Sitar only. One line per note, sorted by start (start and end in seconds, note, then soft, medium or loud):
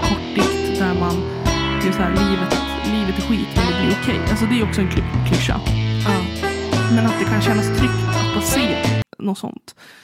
0.02 0.12 E4 medium
0.39 1.15 G4 loud
1.47 2.16 E4 medium
2.17 2.49 C#4 medium
2.52 3.18 C#4 medium
3.57 4.70 B3 loud
4.70 5.29 A3 loud
6.08 6.17 A4 medium
6.43 6.76 G4 medium
6.76 7.09 F#4 loud
7.09 7.45 E4 medium
7.46 7.80 G4 loud
7.81 8.06 F#4 medium
8.08 8.15 F#4 medium
8.15 8.51 E4 medium
8.52 9.02 D4 medium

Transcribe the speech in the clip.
kort dikt där man skriver så här, livet, livet är skit men det blir okej. Alltså det är också en kly- klyscha. ja. Men att det kan kännas tryggt att bara se något sånt.